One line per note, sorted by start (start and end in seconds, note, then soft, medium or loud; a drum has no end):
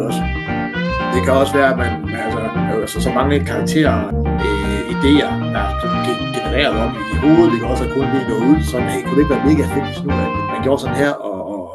0.00 0.20 A#3 loud
0.00 0.20 D4 medium
0.00 0.20 D#4 loud
0.00 0.20 F4 loud
0.09 0.22 F3 medium
0.09 0.25 D#4 soft
0.09 0.24 G4 medium
0.21 0.33 C2 medium
0.21 0.70 G4 loud
0.35 0.41 D#3 medium
0.46 0.59 G1 loud
0.46 0.64 F3 medium
0.46 0.78 A#3 medium
0.46 0.65 A#3 medium
0.46 0.79 D4 medium
0.46 0.65 D4 medium
0.46 0.79 F4 medium
0.46 0.79 G4 medium
0.46 0.65 G4 medium
0.46 muted clean electric guitar stroke medium
0.74 0.87 F3 medium
0.74 1.22 C5 loud
0.74 muted fingered electric bass stroke soft
0.89 0.98 C2 loud
0.99 1.16 F3 medium
0.99 1.13 G3 medium
0.99 1.17 A#3 medium
0.99 1.17 D4 medium
0.99 1.17 G4 medium
0.99 muted fingered electric bass stroke soft
1.14 1.35 F2 loud
1.14 1.44 A#3 medium
1.14 1.44 D4 medium
1.14 1.44 F4 medium
1.14 1.44 A#4 medium
1.26 1.33 D#3 medium
1.26 1.38 A#4 medium
1.40 1.61 G1 medium
1.40 1.53 G3 medium
1.40 1.55 D4 soft
1.40 1.54 G4 medium
1.52 1.64 F4 medium
1.66 1.79 F3 medium
1.76 1.89 F2 medium
1.76 1.94 F3 medium
1.76 2.01 A#3 medium
1.76 1.94 A#3 medium
1.76 2.01 D4 medium
1.76 2.01 F4 medium
1.76 2.02 G4 medium
1.76 1.95 G4 medium
1.80 1.91 G4 medium
1.91 1.97 D#3 medium
2.04 2.15 G2 loud
2.04 2.17 D#3 medium
2.04 2.29 G4 medium
2.18 2.33 A#3 soft
2.18 2.33 D4 soft
2.18 2.33 G4 medium
2.29 2.41 G1 medium
2.29 2.43 D3 medium
2.29 2.60 A#3 medium
2.29 2.60 D4 medium
2.29 2.61 F4 medium
2.29 2.56 F4 medium
2.29 2.60 G4 medium
2.55 2.67 G1 loud
2.55 2.62 F3 medium
2.55 2.72 F3 medium
2.55 2.73 A#3 medium
2.55 2.73 D4 medium
2.55 2.73 G4 medium
2.61 3.62 G4 medium
2.68 2.82 D3 medium
2.82 muted fingered electric bass stroke soft
2.96 3.05 C2 medium
2.96 3.09 F3 medium
2.96 3.20 A#3 medium
2.96 3.20 D4 medium
2.96 3.20 F4 medium
2.96 3.21 G4 medium
3.07 3.24 F3 medium
3.07 3.24 A#3 medium
3.07 3.25 D4 medium
3.07 3.25 G4 medium
3.07 muted fingered electric bass stroke soft
3.22 3.42 F2 loud
3.22 3.28 F3 medium
3.33 3.46 D#3 medium
3.47 3.68 G1 medium
3.47 3.78 A#3 loud
3.47 3.63 A#3 medium
3.47 3.78 D4 loud
3.47 3.62 D4 medium
3.47 3.78 F4 loud
3.47 3.78 A#4 loud
3.59 3.72 F3 medium
3.85 3.97 F2 loud
3.85 3.92 F3 medium
3.85 4.02 F3 medium
3.85 4.02 A#3 medium
3.85 4.02 D4 medium
3.85 muted clean electric guitar stroke medium
3.99 4.12 G3 medium
4.11 4.34 D2 medium
4.11 4.36 A#3 loud
4.11 4.36 D4 loud
4.11 4.36 F4 medium
4.11 4.36 A#4 loud
4.25 4.39 F3 medium
4.25 4.41 A#3 soft
4.25 4.40 D4 soft
4.25 4.40 G4 medium
4.37 4.61 C2 medium
4.37 4.86 A#4 loud
4.51 4.57 D#3 medium
4.62 4.75 C2 loud
4.62 4.76 G3 medium
4.62 4.94 A#3 medium
4.62 4.94 D4 medium
4.62 4.94 D#4 medium
4.62 4.80 D#4 medium
4.62 4.94 G4 medium
4.62 muted clean electric guitar stroke medium
4.89 5.02 F3 medium
4.89 5.38 A#4 loud
4.89 muted fingered electric bass stroke soft
5.03 5.12 F2 loud
5.14 5.28 G3 medium
5.14 5.32 A#3 medium
5.14 5.32 G4 medium
5.14 muted fingered electric bass stroke soft
5.29 5.51 A#2 loud
5.29 5.59 A#3 medium
5.29 5.59 D4 medium
5.29 5.59 D#4 medium
5.29 5.59 G4 medium
5.42 5.49 D#3 medium
5.42 6.67 D#5 loud
5.55 5.76 C2 medium
5.55 5.69 G3 medium
5.55 5.71 D#4 soft
5.55 5.70 G4 medium
5.83 5.96 F3 medium
5.91 6.05 A#2 medium
5.91 6.17 A#3 medium
5.91 6.10 A#3 medium
5.91 6.17 D4 medium
5.91 6.17 D#4 medium
5.91 6.10 D#4 medium
5.91 6.17 F4 medium
5.91 6.11 G4 medium
6.08 6.13 D#3 medium
6.19 6.31 C3 loud
6.19 6.32 D#3 medium
6.34 6.49 D#4 soft
6.34 6.48 G4 medium
6.43 6.57 C2 loud
6.43 6.58 D3 medium
6.43 6.75 A#3 medium
6.43 6.75 D4 medium
6.43 6.75 D#4 medium
6.43 6.76 A#4 loud
6.72 6.83 C2 loud
6.72 6.79 D#3 medium
6.72 6.88 A#3 medium
6.72 6.89 D#4 medium
6.72 6.89 G4 medium
6.72 6.96 D#5 loud
6.86 6.99 C3 medium
6.96 7.22 C5 loud
6.96 muted fingered electric bass stroke soft
7.10 7.21 F2 loud
7.10 7.25 D#3 medium
7.10 7.35 A#3 medium
7.10 7.35 D4 medium
7.10 7.35 D#4 medium
7.10 7.35 G4 loud
7.21 7.40 A#3 medium
7.21 7.40 D#4 medium
7.21 7.40 G4 medium
7.21 7.48 A#4 loud
7.21 muted fingered electric bass stroke soft
7.37 7.58 A#2 loud
7.37 7.43 D#3 medium
7.48 7.62 D3 medium
7.48 7.60 C5 medium
7.63 7.85 C2 medium
7.63 7.93 A#3 medium
7.63 7.93 D4 medium
7.63 7.94 D#4 medium
7.63 7.79 D#4 soft
7.63 7.78 G4 medium
7.63 7.94 A#4 medium
7.75 7.88 D#3 medium
7.75 8.49 A#4 loud
8.01 8.13 A#2 medium
8.01 8.09 D#3 medium
8.01 8.18 A#3 medium
8.01 8.18 D#4 medium
8.01 8.18 G4 medium
8.17 8.29 G3 medium
8.26 8.39 C3 loud
8.26 8.51 A#3 medium
8.26 8.51 D4 medium
8.26 8.51 D#4 medium
8.26 8.51 G4 loud
8.41 8.54 F3 medium
8.41 8.56 D#4 medium
8.41 8.56 G4 medium
8.53 8.65 D2 medium
8.53 9.05 G4 loud
8.68 8.73 D#3 medium
8.78 8.91 G1 loud
8.78 8.95 F3 medium
8.78 8.92 G3 medium
8.78 9.10 A#3 medium
8.78 8.95 A#3 medium
8.78 9.10 D4 medium
8.78 8.96 D4 medium
8.78 9.10 F4 medium
8.78 9.10 G4 medium
8.78 8.96 G4 medium
9.05 9.18 F3 medium
9.05 9.54 C5 medium
9.05 muted fingered electric bass stroke soft
9.19 9.28 C2 loud
9.31 9.48 F3 medium
9.31 9.44 G3 medium
9.31 9.48 A#3 medium
9.31 9.48 D4 medium
9.31 9.48 G4 medium
9.31 muted fingered electric bass stroke soft
9.43 9.66 F2 loud
9.43 9.74 A#3 medium
9.43 9.75 D4 medium
9.43 9.74 F4 medium
9.43 9.74 G4 medium
9.56 9.64 D#3 medium
9.56 9.81 A#4 medium
9.70 9.92 G1 medium
9.70 9.84 G3 medium
9.70 9.86 A#3 soft
9.70 9.86 D4 medium
9.70 9.85 G4 medium
9.83 9.95 D5 loud
9.97 10.10 F3 medium
10.08 10.20 F2 medium
10.08 10.25 F3 medium
10.08 10.33 A#3 medium
10.08 10.26 A#3 medium
10.08 10.33 D4 medium
10.08 10.26 D4 medium
10.08 10.34 F4 medium
10.08 10.26 G4 medium
10.08 10.33 A#4 medium
10.08 10.58 C5 medium
10.23 10.29 D#3 medium
10.34 10.46 G2 loud
10.34 10.48 D#3 medium
10.49 10.64 A#3 soft
10.49 10.64 D4 soft
10.49 10.63 G4 medium
10.59 10.72 G1 loud
10.59 10.73 D3 medium
10.59 10.91 A#3 medium
10.59 10.92 D4 medium
10.59 10.92 F4 medium
10.59 10.92 G4 medium
10.85 10.97 G1 loud
10.85 10.93 D3 medium
10.85 11.03 F3 medium
10.85 11.03 A#3 medium
10.85 11.03 D4 medium
10.85 11.03 G4 medium
10.85 11.05 A#4 loud
10.99 11.05 D3 medium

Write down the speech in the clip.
også. Det kan også være, at man, altså, altså så mange karakterer, øh, idéer, der er blevet genereret op i, i hovedet, det kan også kun lige nå ud, sådan, hey, kunne det ikke være mega fedt, hvis nu, at man gjorde sådan her, og, og,